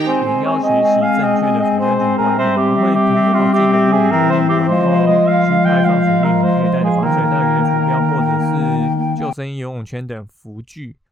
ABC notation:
X:1
M:12/8
L:1/8
Q:3/8=103
K:Ab
V:1 name="Flute"
a a a a a a a a a a a a | =e e e e e e e e e e e e | f f f f f f f f f f f f | g g g g g g g g g g g g |]
V:2 name="Cor anglais"
c2 d e2 f e2 e c2 B | c G2 G2 F G2 A B c G | c2 e f2 g f2 B c2 A | B8- B z3 |]
V:3 name="Clarinet"
C C C C C C C C C C C C | C C C C C C C C C C C C | A, A, A, A, A, A, A, A, A, A, A, A, | B, B, B, B, B, B, B, B, B, B, B, B, |]
V:4 name="French horn section" clef=bass
A,12 | G,8- G, =E,3 | F,12 | E,8- E,3 z |]